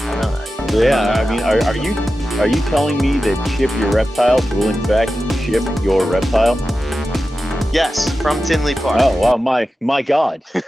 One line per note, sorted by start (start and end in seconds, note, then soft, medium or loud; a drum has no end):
0.00 0.34 A#1 medium
0.00 6.65 A#3 medium
0.00 0.30 D4 loud
0.00 6.65 G4 medium
0.00 8.53 G4 medium
0.00 0.89 A4 loud
0.00 9.32 A4 medium
0.00 9.32 D5 medium
0.00 7.42 A5 medium
0.12 0.22 G3 medium
0.12 0.22 A#3 medium
0.12 0.22 D4 medium
0.12 0.23 G4 medium
0.12 0.22 A4 medium
0.12 cross-stick medium
0.12 closed hi-hat soft
0.23 kick loud
0.23 closed hi-hat medium
0.23 ride medium
0.36 closed hi-hat soft
0.46 open hi-hat loud
0.59 0.67 A1 loud
0.59 0.64 G3 medium
0.59 0.64 A#3 medium
0.59 0.64 D4 medium
0.59 0.64 A4 medium
0.68 1.14 F1 loud
0.68 kick loud
0.68 snare loud
0.68 closed hi-hat medium
0.68 ride medium
0.82 0.88 F4 medium
0.82 cross-stick medium
0.82 closed hi-hat soft
0.92 1.04 G3 medium
0.92 1.04 A#3 medium
0.92 1.04 D4 medium
0.92 1.00 F4 medium
0.92 1.04 G4 loud
0.92 open hi-hat loud
1.05 closed hi-hat medium
1.15 1.22 G3 medium
1.15 1.22 A#3 medium
1.15 1.22 D4 medium
1.15 1.22 A4 loud
1.15 kick loud
1.15 closed hi-hat medium
1.15 ride medium
1.28 closed hi-hat soft
1.38 1.83 G1 loud
1.38 cross-stick medium
1.38 open hi-hat loud
1.51 1.58 D4 medium
1.51 closed hi-hat medium
1.61 1.69 D4 medium
1.61 kick loud
1.61 snare loud
1.61 closed hi-hat medium
1.61 ride medium
1.74 closed hi-hat soft
1.84 2.18 A#1 loud
1.84 open hi-hat loud
1.97 2.03 G3 medium
1.97 2.03 A#3 medium
1.97 2.03 D4 medium
1.97 2.04 D4 medium
1.97 2.03 A4 medium
1.97 cross-stick medium
1.97 closed hi-hat soft
2.07 2.16 D4 medium
2.07 kick loud
2.07 closed hi-hat medium
2.07 ride medium
2.20 2.41 A#1 medium
2.20 snare soft
2.20 closed hi-hat soft
2.30 2.77 F4 medium
2.30 open hi-hat loud
2.43 2.52 A1 loud
2.53 2.75 G1 medium
2.53 kick loud
2.53 snare loud
2.53 closed hi-hat medium
2.53 ride medium
2.66 cross-stick medium
2.66 closed hi-hat soft
2.77 2.98 G2 medium
2.77 open hi-hat loud
2.90 closed hi-hat medium
3.00 3.34 G1 medium
3.00 3.07 G3 medium
3.00 3.07 A#3 medium
3.00 3.07 D4 medium
3.00 3.07 A4 medium
3.00 kick loud
3.00 closed hi-hat medium
3.00 ride medium
3.13 closed hi-hat soft
3.23 cross-stick medium
3.23 open hi-hat loud
3.36 3.57 A#1 loud
3.36 closed hi-hat medium
3.45 kick loud
3.45 snare loud
3.45 closed hi-hat medium
3.45 ride medium
3.59 4.03 A#1 loud
3.59 closed hi-hat soft
3.69 open hi-hat loud
3.82 3.91 G3 medium
3.82 3.91 A#3 medium
3.82 3.91 D4 medium
3.82 3.92 G4 loud
3.82 3.91 A4 medium
3.82 cross-stick medium
3.82 closed hi-hat soft
3.92 kick loud
3.92 closed hi-hat medium
3.92 ride medium
4.05 closed hi-hat soft
4.15 open hi-hat loud
4.28 4.37 A1 medium
4.28 4.34 G3 medium
4.28 4.34 A#3 medium
4.28 4.34 D4 medium
4.28 4.34 A4 medium
4.38 4.83 F1 loud
4.38 kick loud
4.38 snare loud
4.38 closed hi-hat medium
4.38 ride medium
4.51 4.58 F4 medium
4.51 cross-stick medium
4.51 closed hi-hat soft
4.61 4.73 G3 loud
4.61 4.73 A#3 medium
4.61 4.73 D4 medium
4.61 4.70 F4 medium
4.61 4.73 G4 loud
4.61 open hi-hat loud
4.74 closed hi-hat medium
4.84 4.92 G3 loud
4.84 4.92 A#3 medium
4.84 4.92 D4 medium
4.84 4.92 A4 loud
4.84 kick loud
4.84 closed hi-hat medium
4.84 ride medium
4.97 closed hi-hat soft
5.07 5.52 G1 loud
5.07 cross-stick medium
5.07 open hi-hat loud
5.20 5.30 G4 loud
5.20 closed hi-hat medium
5.30 kick loud
5.30 snare loud
5.30 closed hi-hat medium
5.30 ride medium
5.43 closed hi-hat soft
5.54 5.75 G1 medium
5.54 open hi-hat loud
5.66 5.72 G3 medium
5.66 5.72 A#3 medium
5.66 5.72 D4 medium
5.66 5.72 A4 medium
5.66 cross-stick medium
5.66 closed hi-hat soft
5.77 6.11 G2 loud
5.77 kick loud
5.77 closed hi-hat medium
5.77 ride medium
5.89 snare soft
5.89 closed hi-hat soft
6.00 6.07 G3 medium
6.00 6.07 A#3 medium
6.00 6.08 D4 medium
6.00 6.07 D4 medium
6.00 6.07 A#4 loud
6.00 open hi-hat loud
6.13 6.57 G1 loud
6.13 6.19 D4 medium
6.13 closed hi-hat soft
6.22 kick loud
6.22 snare loud
6.22 closed hi-hat medium
6.22 ride medium
6.36 6.45 G3 medium
6.36 6.45 A#3 medium
6.36 6.45 D4 medium
6.36 6.69 D4 medium
6.36 6.45 A#4 medium
6.36 cross-stick medium
6.36 closed hi-hat soft
6.46 open hi-hat loud
6.59 6.67 F1 loud
6.59 closed hi-hat medium
6.69 7.03 D2 loud
6.69 6.76 F3 medium
6.69 6.76 A3 medium
6.69 9.32 D4 medium
6.69 6.76 D4 medium
6.69 9.32 D4 medium
6.69 6.76 A4 medium
6.69 9.32 F5 loud
6.69 kick loud
6.69 closed hi-hat medium
6.69 ride medium
6.82 closed hi-hat soft
6.86 9.32 A4 medium
6.92 cross-stick medium
6.92 open hi-hat loud
7.05 7.26 F1 loud
7.05 closed hi-hat medium
7.15 kick loud
7.15 snare loud
7.15 closed hi-hat medium
7.15 ride medium
7.28 7.72 F1 loud
7.28 closed hi-hat soft
7.38 open hi-hat loud
7.51 7.60 F3 medium
7.51 7.60 A3 medium
7.51 7.60 D4 medium
7.51 7.61 G4 loud
7.51 7.60 A4 medium
7.51 cross-stick medium
7.51 closed hi-hat soft
7.61 kick loud
7.61 closed hi-hat medium
7.61 ride medium
7.74 closed hi-hat soft
7.84 open hi-hat loud
7.97 8.06 D#1 medium
7.97 8.03 F3 medium
7.97 8.03 A3 medium
7.97 8.03 D4 medium
7.97 8.03 A4 medium
8.07 8.52 C2 loud
8.07 kick loud
8.07 snare loud
8.07 closed hi-hat medium
8.07 ride medium
8.20 8.27 F4 medium
8.20 cross-stick medium
8.20 closed hi-hat soft
8.30 8.42 F3 loud
8.30 8.42 A3 medium
8.30 8.42 D4 medium
8.30 8.39 F4 medium
8.30 8.42 G4 loud
8.30 open hi-hat loud
8.43 closed hi-hat medium
8.54 8.61 F3 loud
8.54 8.61 A3 medium
8.54 8.61 D4 medium
8.54 8.61 A4 loud
8.54 kick loud
8.54 closed hi-hat medium
8.54 ride medium
8.66 closed hi-hat soft
8.77 9.21 D2 loud
8.77 cross-stick medium
8.77 open hi-hat loud
8.89 8.96 D4 medium
8.89 closed hi-hat medium
8.99 9.08 D4 medium
8.99 kick loud
8.99 snare loud
8.99 closed hi-hat medium
8.99 ride medium
9.13 closed hi-hat soft
9.23 9.32 F1 medium
9.23 open hi-hat loud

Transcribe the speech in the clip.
I don't know. you know, yeah. don't I mean, are, are you are you telling me that ship your reptiles will in fact ship your reptile? yes, from Tinley Park. Oh wow, my my God!